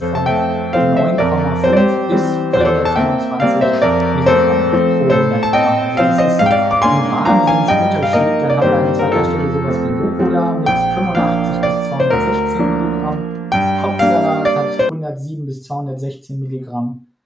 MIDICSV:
0, 0, Header, 1, 2, 480
1, 0, Start_track
1, 0, Key_signature, -1, "major"
1, 0, Tempo, 485830
1, 747, Tempo, 450789
1, 1207, Time_signature, 3, 2, 24, 8
1, 2187, Tempo, 432277
1, 5538, Key_signature, -2, "major"
1, 8907, Tempo, 490196
1, 9867, Tempo, 529101
1, 10827, Tempo, 487013
1, 11307, Tempo, 475436
1, 15147, Tempo, 444115
1, 15583, End_track
2, 0, Start_track
2, 0, Title_t, "Grand piano"
2, 0, Program_c, 0, 0
2, 0, Control_c, 0, 64, 127
2, 0, Note_on_c, 0, 41, 46
2, 0, Note_on_c, 0, 69, 54
2, 0, Note_on_c, 0, 72, 72
2, 123, Note_off_c, 0, 69, 0
2, 141, Note_off_c, 0, 72, 0
2, 149, Note_on_c, 0, 81, 66
2, 257, Note_on_c, 0, 79, 77
2, 263, Note_off_c, 0, 41, 0
2, 268, Note_on_c, 0, 76, 55
2, 272, Note_off_c, 0, 81, 0
2, 282, Note_on_c, 0, 57, 37
2, 287, Note_on_c, 0, 60, 39
2, 712, Note_off_c, 0, 76, 0
2, 713, Note_off_c, 0, 57, 0
2, 716, Note_off_c, 0, 60, 0
2, 722, Note_on_c, 0, 77, 71
2, 733, Note_on_c, 0, 72, 55
2, 740, Note_off_c, 0, 79, 0
2, 746, Note_on_c, 0, 53, 41
2, 747, Note_on_c, 0, 57, 43
2, 752, Note_on_c, 0, 60, 47
2, 759, Control_c, 0, 64, 0
2, 957, Note_off_c, 0, 72, 0
2, 968, Note_off_c, 0, 77, 0
2, 970, Note_on_c, 0, 76, 73
2, 983, Note_on_c, 0, 72, 55
2, 1164, Note_off_c, 0, 53, 0
2, 1165, Note_off_c, 0, 57, 0
2, 1167, Note_off_c, 0, 60, 0
2, 1192, Note_off_c, 0, 72, 0
2, 1201, Note_off_c, 0, 76, 0
2, 1201, Note_on_c, 0, 74, 75
2, 1214, Note_on_c, 0, 70, 55
2, 1223, Note_on_c, 0, 41, 50
2, 1376, Control_c, 0, 64, 127
2, 1663, Note_off_c, 0, 70, 0
2, 1684, Note_on_c, 0, 72, 78
2, 1687, Note_off_c, 0, 41, 0
2, 1690, Note_off_c, 0, 74, 0
2, 1703, Note_on_c, 0, 55, 39
2, 1706, Control_c, 0, 64, 0
2, 1711, Note_on_c, 0, 60, 42
2, 1764, Note_off_c, 0, 72, 0
2, 1782, Note_on_c, 0, 74, 67
2, 1821, Note_on_c, 0, 72, 81
2, 1833, Note_on_c, 0, 67, 62
2, 1850, Note_off_c, 0, 74, 0
2, 2149, Note_off_c, 0, 55, 0
2, 2153, Note_off_c, 0, 60, 0
2, 2197, Note_on_c, 0, 52, 45
2, 2200, Note_on_c, 0, 60, 49
2, 2202, Note_on_c, 0, 55, 45
2, 2617, Note_off_c, 0, 67, 0
2, 2627, Note_off_c, 0, 52, 0
2, 2628, Note_off_c, 0, 60, 0
2, 2629, Note_off_c, 0, 55, 0
2, 2643, Note_off_c, 0, 72, 0
2, 2660, Note_on_c, 0, 72, 78
2, 2681, Note_on_c, 0, 40, 53
2, 2733, Note_off_c, 0, 72, 0
2, 2739, Note_on_c, 0, 74, 66
2, 2787, Note_on_c, 0, 72, 77
2, 2798, Note_on_c, 0, 69, 60
2, 2808, Note_off_c, 0, 74, 0
2, 2847, Control_c, 0, 64, 127
2, 3014, Note_off_c, 0, 69, 0
2, 3015, Note_on_c, 0, 81, 80
2, 3025, Note_off_c, 0, 72, 0
2, 3128, Note_on_c, 0, 79, 73
2, 3139, Note_on_c, 0, 76, 60
2, 3148, Note_on_c, 0, 58, 43
2, 3152, Note_off_c, 0, 81, 0
2, 3154, Note_off_c, 0, 40, 0
2, 3155, Note_on_c, 0, 60, 49
2, 3174, Control_c, 0, 64, 0
2, 3598, Note_off_c, 0, 58, 0
2, 3601, Note_off_c, 0, 60, 0
2, 3603, Note_off_c, 0, 76, 0
2, 3619, Note_on_c, 0, 77, 81
2, 3632, Note_off_c, 0, 79, 0
2, 3641, Note_on_c, 0, 74, 66
2, 3646, Note_on_c, 0, 55, 49
2, 3650, Note_on_c, 0, 58, 49
2, 3657, Note_on_c, 0, 60, 53
2, 3856, Note_on_c, 0, 76, 82
2, 3859, Note_off_c, 0, 74, 0
2, 3864, Note_off_c, 0, 77, 0
2, 3866, Note_on_c, 0, 72, 65
2, 4062, Note_off_c, 0, 55, 0
2, 4064, Note_off_c, 0, 58, 0
2, 4067, Note_off_c, 0, 60, 0
2, 4084, Note_on_c, 0, 74, 88
2, 4085, Note_off_c, 0, 72, 0
2, 4094, Note_on_c, 0, 70, 67
2, 4096, Note_off_c, 0, 76, 0
2, 4105, Note_on_c, 0, 41, 58
2, 4276, Control_c, 0, 64, 127
2, 4557, Note_off_c, 0, 70, 0
2, 4580, Note_on_c, 0, 72, 95
2, 4582, Note_off_c, 0, 41, 0
2, 4586, Note_off_c, 0, 74, 0
2, 4596, Note_on_c, 0, 69, 71
2, 4610, Note_on_c, 0, 57, 47
2, 4610, Note_on_c, 0, 60, 51
2, 5048, Note_off_c, 0, 57, 0
2, 5048, Note_off_c, 0, 60, 0
2, 5094, Note_on_c, 0, 53, 52
2, 5100, Control_c, 0, 64, 0
2, 5100, Note_on_c, 0, 57, 50
2, 5102, Note_on_c, 0, 60, 60
2, 5489, Note_off_c, 0, 72, 0
2, 5492, Note_off_c, 0, 69, 0
2, 5497, Note_off_c, 0, 53, 0
2, 5500, Note_off_c, 0, 57, 0
2, 5501, Note_off_c, 0, 60, 0
2, 5505, Note_on_c, 0, 72, 88
2, 5524, Note_on_c, 0, 69, 68
2, 5535, Note_on_c, 0, 45, 59
2, 5728, Control_c, 0, 64, 127
2, 5858, Note_off_c, 0, 69, 0
2, 5873, Note_off_c, 0, 72, 0
2, 5873, Note_on_c, 0, 81, 87
2, 5988, Note_on_c, 0, 79, 99
2, 6000, Note_off_c, 0, 45, 0
2, 6001, Note_on_c, 0, 75, 74
2, 6007, Note_off_c, 0, 81, 0
2, 6008, Note_on_c, 0, 60, 50
2, 6455, Note_off_c, 0, 60, 0
2, 6461, Note_off_c, 0, 75, 0
2, 6477, Note_on_c, 0, 77, 90
2, 6489, Note_off_c, 0, 79, 0
2, 6496, Note_on_c, 0, 72, 67
2, 6506, Note_on_c, 0, 53, 53
2, 6510, Control_c, 0, 64, 0
2, 6510, Note_on_c, 0, 60, 55
2, 6709, Note_off_c, 0, 72, 0
2, 6711, Note_on_c, 0, 75, 86
2, 6722, Note_off_c, 0, 77, 0
2, 6726, Note_on_c, 0, 72, 65
2, 6921, Note_off_c, 0, 53, 0
2, 6923, Note_off_c, 0, 60, 0
2, 6943, Note_off_c, 0, 72, 0
2, 6944, Note_on_c, 0, 77, 94
2, 6952, Note_off_c, 0, 75, 0
2, 6968, Note_on_c, 0, 44, 59
2, 7019, Note_on_c, 0, 79, 77
2, 7020, Note_off_c, 0, 77, 0
2, 7070, Note_on_c, 0, 77, 86
2, 7085, Note_on_c, 0, 74, 67
2, 7092, Note_off_c, 0, 79, 0
2, 7185, Control_c, 0, 64, 127
2, 7294, Note_off_c, 0, 74, 0
2, 7295, Note_on_c, 0, 86, 88
2, 7302, Note_off_c, 0, 77, 0
2, 7415, Note_on_c, 0, 84, 99
2, 7425, Note_on_c, 0, 80, 77
2, 7429, Note_off_c, 0, 44, 0
2, 7431, Note_off_c, 0, 86, 0
2, 7440, Note_on_c, 0, 58, 44
2, 7444, Note_on_c, 0, 62, 49
2, 7888, Note_off_c, 0, 58, 0
2, 7890, Note_off_c, 0, 62, 0
2, 7890, Note_off_c, 0, 80, 0
2, 7900, Note_on_c, 0, 82, 83
2, 7909, Note_on_c, 0, 77, 69
2, 7920, Note_off_c, 0, 84, 0
2, 7920, Note_on_c, 0, 53, 52
2, 7929, Note_on_c, 0, 58, 50
2, 7934, Note_on_c, 0, 62, 53
2, 7942, Control_c, 0, 64, 0
2, 8141, Note_off_c, 0, 77, 0
2, 8145, Note_on_c, 0, 80, 79
2, 8154, Note_off_c, 0, 82, 0
2, 8159, Note_on_c, 0, 77, 63
2, 8356, Note_off_c, 0, 53, 0
2, 8361, Note_off_c, 0, 58, 0
2, 8363, Note_off_c, 0, 62, 0
2, 8377, Note_on_c, 0, 79, 92
2, 8384, Note_off_c, 0, 77, 0
2, 8388, Note_on_c, 0, 75, 65
2, 8394, Note_off_c, 0, 80, 0
2, 8397, Note_on_c, 0, 43, 58
2, 8593, Control_c, 0, 64, 127
2, 8741, Note_off_c, 0, 75, 0
2, 8757, Note_on_c, 0, 77, 74
2, 8761, Note_off_c, 0, 79, 0
2, 8874, Note_on_c, 0, 75, 84
2, 8884, Note_on_c, 0, 70, 63
2, 8889, Note_off_c, 0, 43, 0
2, 8893, Note_on_c, 0, 58, 42
2, 8900, Note_off_c, 0, 77, 0
2, 8902, Note_on_c, 0, 63, 45
2, 8916, Control_c, 0, 64, 0
2, 9227, Note_off_c, 0, 70, 0
2, 9236, Note_on_c, 0, 74, 69
2, 9248, Note_off_c, 0, 75, 0
2, 9334, Note_off_c, 0, 58, 0
2, 9338, Note_off_c, 0, 63, 0
2, 9353, Note_on_c, 0, 72, 72
2, 9367, Note_off_c, 0, 74, 0
2, 9368, Note_on_c, 0, 67, 55
2, 9376, Note_on_c, 0, 43, 49
2, 9378, Note_on_c, 0, 51, 37
2, 9384, Note_on_c, 0, 58, 36
2, 9393, Note_on_c, 0, 60, 35
2, 9553, Control_c, 0, 64, 127
2, 9711, Note_off_c, 0, 67, 0
2, 9721, Note_on_c, 0, 70, 65
2, 9729, Note_off_c, 0, 72, 0
2, 9829, Note_off_c, 0, 51, 0
2, 9831, Note_off_c, 0, 58, 0
2, 9836, Note_off_c, 0, 60, 0
2, 9844, Note_on_c, 0, 69, 71
2, 9852, Note_off_c, 0, 43, 0
2, 9858, Note_off_c, 0, 70, 0
2, 9858, Note_on_c, 0, 65, 50
2, 9869, Note_on_c, 0, 41, 46
2, 9877, Control_c, 0, 64, 0
2, 10067, Control_c, 0, 64, 127
2, 10343, Note_off_c, 0, 41, 0
2, 10350, Note_on_c, 0, 57, 36
2, 10355, Note_on_c, 0, 60, 41
2, 10787, Note_off_c, 0, 57, 0
2, 10790, Note_off_c, 0, 60, 0
2, 10819, Note_on_c, 0, 53, 41
2, 10826, Note_on_c, 0, 57, 41
2, 10827, Note_on_c, 0, 60, 47
2, 10842, Control_c, 0, 64, 0
2, 11025, Note_off_c, 0, 65, 0
2, 11058, Note_off_c, 0, 69, 0
2, 11264, Note_off_c, 0, 53, 0
2, 11268, Note_off_c, 0, 57, 0
2, 11268, Note_off_c, 0, 60, 0
2, 11285, Note_on_c, 0, 79, 97
2, 11304, Note_on_c, 0, 34, 52
2, 11497, Control_c, 0, 64, 127
2, 11773, Note_on_c, 0, 77, 74
2, 11779, Note_off_c, 0, 34, 0
2, 11784, Note_off_c, 0, 79, 0
2, 11790, Note_on_c, 0, 53, 42
2, 11792, Note_on_c, 0, 58, 43
2, 11802, Note_on_c, 0, 62, 46
2, 12259, Note_on_c, 0, 74, 84
2, 12274, Note_off_c, 0, 77, 0
2, 12294, Control_c, 0, 64, 0
2, 12629, Note_off_c, 0, 74, 0
2, 12631, Note_on_c, 0, 72, 75
2, 12714, Note_off_c, 0, 53, 0
2, 12715, Note_off_c, 0, 58, 0
2, 12720, Note_off_c, 0, 62, 0
2, 12739, Note_on_c, 0, 70, 79
2, 12752, Note_off_c, 0, 72, 0
2, 12761, Note_on_c, 0, 38, 58
2, 12948, Control_c, 0, 64, 127
2, 13219, Note_off_c, 0, 38, 0
2, 13232, Note_on_c, 0, 53, 43
2, 13232, Note_on_c, 0, 58, 43
2, 13238, Note_on_c, 0, 62, 49
2, 13729, Control_c, 0, 64, 0
2, 13947, Note_off_c, 0, 70, 0
2, 14152, Note_off_c, 0, 53, 0
2, 14152, Note_off_c, 0, 58, 0
2, 14155, Note_off_c, 0, 62, 0
2, 14166, Note_on_c, 0, 79, 100
2, 14185, Note_on_c, 0, 43, 58
2, 14381, Control_c, 0, 64, 127
2, 14646, Note_on_c, 0, 77, 97
2, 14654, Note_off_c, 0, 43, 0
2, 14659, Note_off_c, 0, 79, 0
2, 14664, Note_on_c, 0, 55, 48
2, 14670, Note_on_c, 0, 62, 50
2, 14672, Note_on_c, 0, 58, 47
2, 14686, Control_c, 0, 64, 0
2, 15109, Note_on_c, 0, 74, 91
2, 15135, Note_off_c, 0, 77, 0
2, 15475, Note_on_c, 0, 72, 85
2, 15488, Note_off_c, 0, 74, 0
2, 15581, Note_off_c, 0, 55, 0
2, 15583, Note_off_c, 0, 58, 0
2, 15583, Note_off_c, 0, 62, 0
2, 15583, Note_off_c, 0, 72, 0
2, 15583, End_track
0, 0, End_of_file